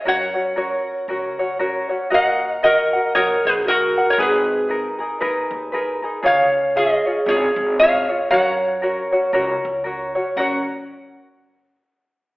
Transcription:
0.04 0.72 F#2 medium
0.04 0.36 C#4 medium
0.04 0.34 F#4 medium
0.04 0.36 A#4 medium
0.04 1.55 C#5 medium
0.04 0.33 C#5 medium
0.08 1.58 C#5 medium
0.08 1.58 F#5 loud
0.34 0.55 C#4 soft
0.34 0.56 F#4 soft
0.34 0.56 C#5 soft
0.56 1.08 C#4 medium
0.56 1.09 F#4 medium
0.56 1.08 A#4 medium
0.56 1.09 C#5 medium
1.08 1.75 C#2 medium
1.08 1.39 C#4 medium
1.08 1.39 F#4 medium
1.08 1.39 A#4 medium
1.08 1.38 C#5 medium
1.39 1.58 C#4 soft
1.39 1.59 F#4 medium
1.39 1.59 C#5 medium
1.59 1.90 C#4 medium
1.59 1.89 F#4 medium
1.59 1.90 A#4 medium
1.59 1.88 C#5 medium
1.89 2.11 C#4 soft
1.89 2.10 F#4 soft
1.89 2.11 C#5 medium
2.10 2.78 D#2 loud
2.10 2.62 F#4 medium
2.10 2.63 A#4 medium
2.10 2.62 D#5 medium
2.10 2.60 D#5 loud
2.10 2.63 F#5 medium
2.10 2.52 F#5 loud
2.15 2.61 D#5 medium
2.52 2.66 F5 loud
2.63 2.94 F#4 medium
2.63 3.11 A#4 medium
2.63 2.93 A#4 medium
2.63 3.13 A#4 medium
2.63 2.93 D#5 medium
2.63 3.14 D#5 medium
2.63 2.92 F#5 medium
2.93 3.14 F#4 soft
2.93 3.14 A#4 soft
2.93 3.15 F#5 medium
3.14 3.35 A#1 loud
3.14 3.67 F#4 medium
3.14 3.42 A#4 medium
3.14 3.68 A#4 medium
3.14 3.44 A#4 medium
3.14 3.46 C#5 medium
3.14 3.67 D#5 medium
3.14 3.67 F#5 medium
3.44 3.92 A#1 medium
3.44 3.54 G#4 medium
3.44 3.52 B4 medium
3.49 3.54 G#4 medium
3.64 4.03 F#4 medium
3.64 3.98 F#4 medium
3.64 3.97 D#5 medium
3.68 4.07 F#4 medium
3.68 4.09 A#4 medium
3.68 3.98 A#4 medium
3.68 3.96 F#5 medium
3.98 4.18 F#4 soft
3.98 4.18 A#4 soft
3.98 4.19 F#5 medium
4.06 4.17 A#4 medium
4.10 4.20 A#4 medium
4.10 4.20 C#5 medium
4.18 4.85 G#1 loud
4.18 4.68 D#4 medium
4.18 4.70 G#4 medium
4.18 4.69 G#4 loud
4.18 4.67 B4 medium
4.18 4.71 B4 medium
4.22 4.68 G#4 medium
4.68 5.00 D#4 medium
4.68 4.99 G#4 medium
4.68 4.97 A#4 medium
4.68 4.99 B4 medium
4.99 5.19 D#4 soft
4.99 5.20 G#4 soft
4.99 5.21 A#4 medium
5.21 5.41 D#2 loud
5.21 5.72 D#4 medium
5.21 5.73 G#4 medium
5.21 5.73 A#4 loud
5.21 5.71 B4 medium
5.51 5.98 D#2 loud
5.72 6.03 D#4 medium
5.72 6.02 G#4 medium
5.72 6.01 A#4 medium
5.72 6.03 B4 medium
6.02 6.23 D#4 soft
6.02 6.21 G#4 medium
6.02 6.22 A#4 medium
6.23 6.91 C#2 loud
6.23 6.76 C#4 medium
6.23 6.75 F4 medium
6.23 6.75 G#4 medium
6.23 6.78 C#5 medium
6.23 6.72 C#5 medium
6.23 6.76 F5 loud
6.27 6.74 C#5 medium
6.76 7.06 C#4 medium
6.76 7.06 F4 medium
6.76 7.24 G#4 medium
6.76 7.06 G#4 medium
6.76 7.25 G#4 medium
6.76 7.05 C#5 medium
6.76 7.29 D#5 medium
7.06 7.27 C#4 soft
7.06 7.27 F4 soft
7.06 7.27 C#5 medium
7.26 7.46 G#1 loud
7.26 7.79 C#4 medium
7.26 7.79 F4 medium
7.26 7.74 G#4 medium
7.26 7.78 G#4 medium
7.26 7.76 C#5 medium
7.26 7.81 C#5 medium
7.30 7.77 G#4 medium
7.56 8.04 G#1 loud
7.76 8.10 C#4 medium
7.76 8.09 G#4 medium
7.76 8.25 C#5 medium
7.76 8.30 F5 loud
7.80 8.10 F4 medium
7.80 8.08 C#5 medium
7.80 8.29 C#5 medium
8.09 8.30 C#4 soft
8.09 8.31 F4 soft
8.09 8.30 C#5 soft
8.29 8.97 F#2 loud
8.29 8.82 C#4 medium
8.29 8.82 F#4 medium
8.29 8.81 A#4 medium
8.29 10.10 C#5 medium
8.29 8.83 C#5 medium
8.29 10.11 F#5 loud
8.34 10.13 C#5 medium
8.82 9.12 C#4 medium
8.82 9.12 F#4 medium
8.82 9.12 A#4 medium
8.82 9.11 C#5 medium
9.12 9.32 C#4 soft
9.12 9.33 F#4 medium
9.12 9.33 C#5 medium
9.33 9.53 C#2 loud
9.33 9.84 C#4 medium
9.33 9.85 F#4 loud
9.33 9.84 A#4 medium
9.33 9.86 C#5 medium
9.65 10.12 C#2 loud
9.84 10.15 C#4 medium
9.84 10.15 F#4 medium
9.84 10.15 A#4 medium
9.84 10.14 C#5 medium
10.15 10.37 C#4 soft
10.15 10.37 F#4 medium
10.15 10.36 C#5 medium
10.36 10.65 F#1 medium
10.36 10.65 C#4 medium
10.36 10.61 C#4 medium
10.36 10.62 F#4 medium
10.36 10.61 A#4 medium
10.36 10.62 C#5 medium
10.36 10.65 F#5 medium

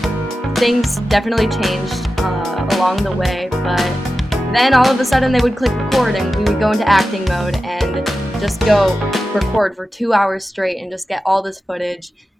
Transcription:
0.03 0.23 G#1 loud
0.03 0.15 G#3 medium
0.03 0.85 B3 medium
0.03 0.85 D#4 medium
0.03 0.85 F#4 medium
0.03 0.85 A#4 medium
0.03 kick loud
0.03 closed hi-hat medium
0.31 muted clean electric guitar stroke soft
0.31 closed hi-hat medium
0.44 0.54 G#1 medium
0.44 0.55 C#4 medium
0.57 0.68 B3 medium
0.57 snare loud
0.57 clap medium
0.57 closed hi-hat medium
0.84 1.13 F#1 medium
0.84 muted clean electric guitar stroke soft
0.84 kick medium
0.84 closed hi-hat medium
0.97 1.08 G#3 medium
1.11 1.22 B3 medium
1.11 kick loud
1.11 closed hi-hat medium
1.24 muted clean electric guitar stroke soft
1.37 1.57 G#1 medium
1.37 1.98 B3 medium
1.37 1.99 D#4 medium
1.37 1.99 F#4 medium
1.37 1.99 A#4 medium
1.37 kick loud
1.37 closed hi-hat medium
1.51 1.62 C#4 medium
1.64 1.84 F#1 medium
1.64 snare loud
1.64 clap medium
1.64 closed hi-hat loud
1.91 2.11 A1 medium
1.91 2.02 B3 medium
1.91 closed hi-hat medium
2.05 kick medium
2.17 2.37 G#1 loud
2.17 2.29 G#3 medium
2.17 2.24 A#3 medium
2.17 2.99 D#4 medium
2.17 2.99 F#4 medium
2.17 2.99 A#4 medium
2.17 kick loud
2.17 closed hi-hat medium
2.24 3.02 B3 medium
2.45 muted clean electric guitar stroke soft
2.45 closed hi-hat medium
2.58 2.68 G#1 loud
2.58 2.69 C#4 medium
2.71 2.82 B3 medium
2.71 snare loud
2.71 clap medium
2.71 closed hi-hat medium
2.98 3.27 F#1 medium
2.98 muted clean electric guitar stroke soft
2.98 kick medium
2.98 closed hi-hat medium
3.12 3.23 G#3 medium
3.25 3.36 B3 medium
3.25 kick medium
3.25 closed hi-hat medium
3.39 muted clean electric guitar stroke soft
3.51 3.79 G#1 medium
3.51 4.12 B3 medium
3.51 4.13 D#4 medium
3.51 4.13 F#4 medium
3.51 4.13 A#4 medium
3.51 closed hi-hat medium
3.65 3.76 C#4 medium
3.78 3.98 F#1 loud
3.78 snare loud
3.78 clap medium
3.78 closed hi-hat loud
4.05 4.25 F1 medium
4.05 4.16 B3 medium
4.05 closed hi-hat medium
4.19 kick medium
4.32 4.52 E1 loud
4.32 5.13 B3 medium
4.32 5.13 D#4 medium
4.32 4.43 E4 medium
4.32 5.14 F#4 medium
4.32 5.14 G#4 medium
4.32 kick loud
4.32 closed hi-hat medium
4.59 muted clean electric guitar stroke soft
4.59 closed hi-hat medium
4.72 4.82 E1 loud
4.72 4.83 C#4 medium
4.85 4.97 B3 medium
4.85 snare loud
4.85 clap medium
4.85 closed hi-hat medium
5.13 5.42 F#1 loud
5.13 muted clean electric guitar stroke soft
5.13 kick medium
5.13 closed hi-hat medium
5.26 5.37 G#3 medium
5.39 5.50 B3 medium
5.39 kick loud
5.39 closed hi-hat medium
5.53 muted clean electric guitar stroke soft
5.66 5.85 G#1 medium
5.66 6.27 B3 medium
5.66 6.27 D#4 medium
5.66 5.93 F#4 medium
5.66 5.93 G#4 loud
5.66 kick loud
5.66 closed hi-hat medium
5.80 5.91 C#4 medium
5.93 6.12 F#1 loud
5.93 6.06 B4 medium
5.93 6.06 E5 medium
5.93 snare loud
5.93 clap medium
5.93 closed hi-hat loud
6.07 6.20 A#4 medium
6.07 6.19 D#5 medium
6.19 6.39 E2 medium
6.19 6.31 B3 medium
6.19 6.33 G#4 medium
6.19 6.33 C#5 medium
6.19 closed hi-hat medium
6.33 6.45 F#4 medium
6.33 6.59 B4 medium
6.33 kick medium
6.46 6.66 D#2 loud
6.46 7.28 C#4 medium
6.46 7.28 D#4 medium
6.46 6.58 D#4 medium
6.46 7.28 F#4 medium
6.46 7.28 A#4 medium
6.46 kick loud
6.46 closed hi-hat medium
6.74 muted clean electric guitar stroke soft
6.74 closed hi-hat medium
6.87 6.97 D#2 loud
6.87 6.98 C#4 medium
7.00 7.11 A#3 medium
7.00 snare loud
7.00 clap medium
7.00 closed hi-hat medium
7.27 7.56 C#2 medium
7.27 muted clean electric guitar stroke soft
7.27 kick loud
7.27 open hi-hat medium
7.41 7.51 G#3 medium
7.54 7.65 A#3 medium
7.54 kick loud
7.54 closed hi-hat medium
7.67 muted clean electric guitar stroke soft
7.81 8.00 D#2 medium
7.81 8.41 C#4 medium
7.81 8.42 D#4 medium
7.81 8.42 F#4 medium
7.81 8.42 A#4 loud
7.81 kick medium
7.81 closed hi-hat medium
7.94 8.05 C#4 medium
8.07 8.27 C#2 medium
8.07 snare loud
8.07 clap medium
8.07 closed hi-hat medium
8.34 8.53 A1 medium
8.34 8.45 A#3 medium
8.34 open hi-hat medium
8.48 kick medium
8.61 8.80 G#1 loud
8.61 9.58 G#3 medium
8.61 8.72 G#3 medium
8.61 8.91 B3 medium
8.61 9.58 B3 medium
8.61 8.91 D#4 medium
8.61 9.58 D#4 medium
8.61 9.58 F#4 medium
8.61 8.92 F#4 medium
8.61 8.92 A#4 loud
8.61 kick loud
8.61 crash loud
8.87 9.07 G#1 loud
8.87 muted clean electric guitar stroke soft
8.87 closed hi-hat medium
9.01 9.58 B3 medium
9.01 9.12 C#4 medium
9.01 9.58 D#4 medium
9.01 9.58 F#4 medium
9.01 9.58 G#4 medium
9.14 9.25 B3 medium
9.14 snare loud
9.14 clap medium
9.14 closed hi-hat medium
9.41 9.58 B1 loud
9.41 muted clean electric guitar stroke soft
9.41 kick medium
9.41 closed hi-hat medium

